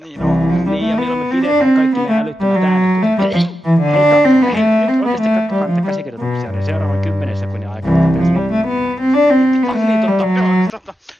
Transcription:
0, 0, Header, 1, 2, 480
1, 0, Start_track
1, 0, Key_signature, 0, "major"
1, 0, Tempo, 640342
1, 127, Time_signature, 3, 2, 24, 8
1, 1564, Tempo, 622407
1, 3964, Tempo, 658617
1, 6844, Tempo, 622407
1, 8039, End_track
2, 0, Start_track
2, 0, Title_t, "Cello"
2, 0, Program_c, 0, 42
2, 125, Note_on_c, 0, 36, 55
2, 126, Note_on_c, 0, 52, 67
2, 353, Note_off_c, 0, 36, 0
2, 353, Note_off_c, 0, 52, 0
2, 375, Note_on_c, 0, 53, 67
2, 495, Note_off_c, 0, 53, 0
2, 499, Note_on_c, 0, 55, 63
2, 546, Note_off_c, 0, 55, 0
2, 610, Note_on_c, 0, 57, 67
2, 729, Note_off_c, 0, 57, 0
2, 735, Note_on_c, 0, 59, 65
2, 972, Note_off_c, 0, 59, 0
2, 983, Note_on_c, 0, 60, 72
2, 1082, Note_on_c, 0, 62, 79
2, 1096, Note_off_c, 0, 60, 0
2, 1202, Note_off_c, 0, 62, 0
2, 1206, Note_on_c, 0, 60, 72
2, 1445, Note_off_c, 0, 60, 0
2, 1462, Note_on_c, 0, 59, 71
2, 1568, Note_on_c, 0, 57, 89
2, 1571, Note_off_c, 0, 59, 0
2, 1629, Note_off_c, 0, 57, 0
2, 1808, Note_on_c, 0, 55, 77
2, 1925, Note_off_c, 0, 55, 0
2, 1927, Note_on_c, 0, 54, 88
2, 2284, Note_off_c, 0, 54, 0
2, 2285, Note_on_c, 0, 57, 83
2, 2402, Note_off_c, 0, 57, 0
2, 2411, Note_on_c, 0, 55, 80
2, 2456, Note_off_c, 0, 55, 0
2, 2524, Note_on_c, 0, 53, 79
2, 2586, Note_off_c, 0, 53, 0
2, 2766, Note_on_c, 0, 52, 81
2, 2877, Note_off_c, 0, 52, 0
2, 2885, Note_on_c, 0, 50, 81
2, 2993, Note_on_c, 0, 62, 93
2, 2996, Note_off_c, 0, 50, 0
2, 3232, Note_off_c, 0, 62, 0
2, 3232, Note_on_c, 0, 60, 78
2, 3352, Note_off_c, 0, 60, 0
2, 3366, Note_on_c, 0, 59, 85
2, 3472, Note_on_c, 0, 57, 79
2, 3480, Note_off_c, 0, 59, 0
2, 3712, Note_off_c, 0, 57, 0
2, 3719, Note_on_c, 0, 60, 70
2, 3841, Note_off_c, 0, 60, 0
2, 3851, Note_on_c, 0, 59, 65
2, 3967, Note_off_c, 0, 59, 0
2, 3969, Note_on_c, 0, 57, 70
2, 4197, Note_off_c, 0, 57, 0
2, 4198, Note_on_c, 0, 55, 59
2, 4315, Note_off_c, 0, 55, 0
2, 4316, Note_on_c, 0, 53, 58
2, 4432, Note_on_c, 0, 55, 62
2, 4435, Note_off_c, 0, 53, 0
2, 4491, Note_off_c, 0, 55, 0
2, 4683, Note_on_c, 0, 47, 58
2, 4918, Note_off_c, 0, 47, 0
2, 4928, Note_on_c, 0, 43, 55
2, 5635, Note_off_c, 0, 43, 0
2, 5888, Note_on_c, 0, 52, 75
2, 5889, Note_on_c, 0, 36, 58
2, 6112, Note_off_c, 0, 36, 0
2, 6112, Note_off_c, 0, 52, 0
2, 6138, Note_on_c, 0, 53, 64
2, 6252, Note_off_c, 0, 53, 0
2, 6267, Note_on_c, 0, 55, 62
2, 6378, Note_off_c, 0, 55, 0
2, 6383, Note_on_c, 0, 57, 74
2, 6493, Note_off_c, 0, 57, 0
2, 6495, Note_on_c, 0, 59, 70
2, 6724, Note_off_c, 0, 59, 0
2, 6736, Note_on_c, 0, 60, 73
2, 6837, Note_on_c, 0, 62, 82
2, 6846, Note_off_c, 0, 60, 0
2, 6960, Note_on_c, 0, 60, 74
2, 6962, Note_off_c, 0, 62, 0
2, 7205, Note_off_c, 0, 60, 0
2, 7212, Note_on_c, 0, 59, 72
2, 7321, Note_on_c, 0, 57, 89
2, 7330, Note_off_c, 0, 59, 0
2, 7557, Note_off_c, 0, 57, 0
2, 7559, Note_on_c, 0, 55, 79
2, 7681, Note_off_c, 0, 55, 0
2, 7683, Note_on_c, 0, 54, 92
2, 8039, Note_off_c, 0, 54, 0
2, 8039, End_track
0, 0, End_of_file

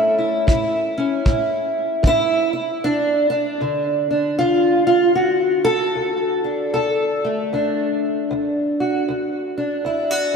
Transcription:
0, 0, Header, 1, 3, 480
1, 0, Start_track
1, 0, Key_signature, 2, "major"
1, 0, Tempo, 784314
1, 1727, Time_signature, 4, 2, 24, 8
1, 6338, End_track
2, 0, Start_track
2, 0, Title_t, "Steel-string acoustic guitar"
2, 0, Program_c, 0, 25
2, 0, Note_on_c, 0, 45, 85
2, 0, Note_on_c, 0, 57, 57
2, 0, Note_on_c, 0, 61, 53
2, 0, Note_on_c, 0, 64, 58
2, 0, Note_on_c, 0, 69, 111
2, 106, Note_off_c, 0, 64, 0
2, 113, Note_on_c, 0, 64, 49
2, 141, Note_off_c, 0, 69, 0
2, 254, Note_off_c, 0, 45, 0
2, 282, Note_off_c, 0, 64, 0
2, 287, Note_on_c, 0, 45, 81
2, 291, Note_on_c, 0, 64, 53
2, 590, Note_off_c, 0, 61, 0
2, 597, Note_on_c, 0, 61, 57
2, 731, Note_off_c, 0, 45, 0
2, 767, Note_off_c, 0, 64, 0
2, 768, Note_on_c, 0, 45, 77
2, 774, Note_on_c, 0, 64, 54
2, 1211, Note_off_c, 0, 45, 0
2, 1242, Note_on_c, 0, 45, 89
2, 1261, Note_off_c, 0, 64, 0
2, 1268, Note_on_c, 0, 64, 122
2, 1541, Note_off_c, 0, 64, 0
2, 1549, Note_on_c, 0, 64, 53
2, 1688, Note_off_c, 0, 45, 0
2, 1710, Note_off_c, 0, 57, 0
2, 1710, Note_off_c, 0, 61, 0
2, 1729, Note_off_c, 0, 64, 0
2, 1739, Note_on_c, 0, 62, 92
2, 1740, Note_on_c, 0, 38, 74
2, 2011, Note_off_c, 0, 62, 0
2, 2019, Note_on_c, 0, 62, 83
2, 2177, Note_off_c, 0, 38, 0
2, 2206, Note_on_c, 0, 38, 76
2, 2211, Note_on_c, 0, 50, 48
2, 2502, Note_off_c, 0, 62, 0
2, 2513, Note_on_c, 0, 62, 49
2, 2650, Note_off_c, 0, 38, 0
2, 2681, Note_off_c, 0, 62, 0
2, 2684, Note_on_c, 0, 65, 99
2, 2697, Note_on_c, 0, 38, 81
2, 2972, Note_off_c, 0, 65, 0
2, 2979, Note_on_c, 0, 65, 89
2, 3136, Note_off_c, 0, 38, 0
2, 3152, Note_off_c, 0, 65, 0
2, 3154, Note_on_c, 0, 66, 92
2, 3165, Note_on_c, 0, 38, 72
2, 3455, Note_on_c, 0, 69, 119
2, 3610, Note_off_c, 0, 38, 0
2, 3643, Note_on_c, 0, 38, 71
2, 3939, Note_off_c, 0, 66, 0
2, 3944, Note_on_c, 0, 62, 44
2, 4089, Note_off_c, 0, 38, 0
2, 4116, Note_off_c, 0, 69, 0
2, 4123, Note_on_c, 0, 69, 92
2, 4132, Note_on_c, 0, 38, 74
2, 4434, Note_on_c, 0, 57, 51
2, 4574, Note_off_c, 0, 38, 0
2, 4607, Note_on_c, 0, 38, 77
2, 4610, Note_off_c, 0, 62, 0
2, 4612, Note_on_c, 0, 62, 51
2, 5051, Note_off_c, 0, 38, 0
2, 5084, Note_on_c, 0, 38, 80
2, 5384, Note_off_c, 0, 69, 0
2, 5387, Note_on_c, 0, 66, 52
2, 5530, Note_off_c, 0, 38, 0
2, 5560, Note_on_c, 0, 38, 77
2, 5570, Note_off_c, 0, 50, 0
2, 5858, Note_off_c, 0, 62, 0
2, 5860, Note_on_c, 0, 62, 53
2, 6008, Note_off_c, 0, 38, 0
2, 6026, Note_on_c, 0, 38, 75
2, 6031, Note_off_c, 0, 66, 0
2, 6033, Note_on_c, 0, 64, 58
2, 6185, Note_off_c, 0, 64, 0
2, 6185, Note_on_c, 0, 66, 55
2, 6325, Note_off_c, 0, 57, 0
2, 6338, Note_off_c, 0, 38, 0
2, 6338, Note_off_c, 0, 62, 0
2, 6338, Note_off_c, 0, 66, 0
2, 6338, End_track
3, 0, Start_track
3, 0, Title_t, "Drums"
3, 293, Note_on_c, 9, 36, 70
3, 355, Note_off_c, 9, 36, 0
3, 771, Note_on_c, 9, 36, 70
3, 832, Note_off_c, 9, 36, 0
3, 1248, Note_on_c, 9, 36, 70
3, 1309, Note_off_c, 9, 36, 0
3, 6338, End_track
0, 0, End_of_file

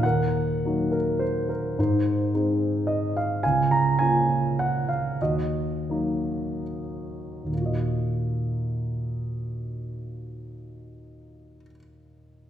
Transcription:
0, 0, Header, 1, 2, 480
1, 0, Start_track
1, 0, Tempo, 580833
1, 33, Time_signature, 3, 2, 24, 8
1, 1473, Tempo, 558140
1, 3873, Tempo, 625000
1, 4353, Tempo, 674916
1, 4833, Tempo, 773196
1, 5313, Tempo, 875912
1, 6273, Tempo, 832178
1, 8636, End_track
2, 0, Start_track
2, 0, Title_t, "Grand piano"
2, 0, Program_c, 0, 0
2, 0, Control_c, 0, 64, 127
2, 27, Note_on_c, 0, 78, 71
2, 44, Control_c, 0, 64, 0
2, 50, Note_on_c, 0, 70, 50
2, 63, Note_on_c, 0, 39, 40
2, 166, Control_c, 0, 64, 127
2, 540, Note_on_c, 0, 54, 34
2, 541, Note_on_c, 0, 58, 31
2, 549, Note_on_c, 0, 63, 39
2, 739, Note_off_c, 0, 70, 0
2, 758, Note_on_c, 0, 70, 54
2, 783, Note_off_c, 0, 78, 0
2, 987, Note_on_c, 0, 72, 59
2, 1008, Note_off_c, 0, 70, 0
2, 1233, Note_on_c, 0, 70, 53
2, 1239, Note_off_c, 0, 72, 0
2, 1453, Note_off_c, 0, 70, 0
2, 1454, Note_off_c, 0, 54, 0
2, 1455, Note_off_c, 0, 39, 0
2, 1455, Note_off_c, 0, 58, 0
2, 1459, Note_off_c, 0, 63, 0
2, 1478, Note_on_c, 0, 44, 45
2, 1479, Note_on_c, 0, 63, 39
2, 1485, Control_c, 0, 64, 0
2, 1486, Note_on_c, 0, 72, 57
2, 1638, Control_c, 0, 64, 127
2, 1919, Note_off_c, 0, 72, 0
2, 1946, Note_off_c, 0, 63, 0
2, 1957, Note_on_c, 0, 56, 35
2, 1959, Note_on_c, 0, 60, 30
2, 1959, Note_on_c, 0, 63, 40
2, 2408, Note_on_c, 0, 75, 59
2, 2657, Note_off_c, 0, 75, 0
2, 2663, Note_on_c, 0, 77, 58
2, 2860, Note_off_c, 0, 44, 0
2, 2870, Note_off_c, 0, 56, 0
2, 2871, Note_off_c, 0, 60, 0
2, 2871, Note_off_c, 0, 63, 0
2, 2881, Note_off_c, 0, 77, 0
2, 2892, Note_on_c, 0, 80, 74
2, 2894, Note_on_c, 0, 77, 55
2, 2904, Control_c, 0, 64, 0
2, 2915, Note_on_c, 0, 37, 44
2, 3035, Control_c, 0, 64, 127
2, 3133, Note_on_c, 0, 82, 69
2, 3139, Note_off_c, 0, 80, 0
2, 3369, Note_on_c, 0, 80, 74
2, 3381, Note_off_c, 0, 82, 0
2, 3385, Note_on_c, 0, 58, 35
2, 3392, Note_on_c, 0, 65, 40
2, 3394, Note_on_c, 0, 61, 33
2, 3585, Note_off_c, 0, 77, 0
2, 3837, Note_off_c, 0, 80, 0
2, 3888, Note_on_c, 0, 78, 68
2, 4113, Note_on_c, 0, 77, 55
2, 4123, Note_off_c, 0, 78, 0
2, 4331, Note_off_c, 0, 58, 0
2, 4333, Note_off_c, 0, 37, 0
2, 4334, Note_off_c, 0, 65, 0
2, 4335, Note_off_c, 0, 61, 0
2, 4362, Note_off_c, 0, 77, 0
2, 4362, Control_c, 0, 64, 0
2, 4363, Note_on_c, 0, 39, 44
2, 4364, Note_on_c, 0, 66, 39
2, 4368, Note_on_c, 0, 75, 56
2, 4473, Control_c, 0, 64, 127
2, 4848, Note_on_c, 0, 54, 30
2, 4849, Note_on_c, 0, 58, 28
2, 4856, Note_on_c, 0, 63, 34
2, 5293, Note_off_c, 0, 66, 0
2, 5294, Note_off_c, 0, 75, 0
2, 5740, Note_off_c, 0, 39, 0
2, 5748, Note_on_c, 0, 39, 28
2, 5773, Note_on_c, 0, 46, 23
2, 5779, Note_off_c, 0, 54, 0
2, 5779, Note_off_c, 0, 58, 0
2, 5782, Note_off_c, 0, 63, 0
2, 5797, Note_on_c, 0, 58, 24
2, 5802, Control_c, 0, 64, 0
2, 5819, Note_on_c, 0, 63, 23
2, 5845, Note_on_c, 0, 66, 25
2, 5867, Note_on_c, 0, 75, 29
2, 5900, Control_c, 0, 64, 127
2, 8103, Note_off_c, 0, 39, 0
2, 8129, Note_off_c, 0, 46, 0
2, 8155, Note_off_c, 0, 58, 0
2, 8178, Note_off_c, 0, 63, 0
2, 8205, Note_off_c, 0, 66, 0
2, 8229, Note_off_c, 0, 75, 0
2, 8636, End_track
0, 0, End_of_file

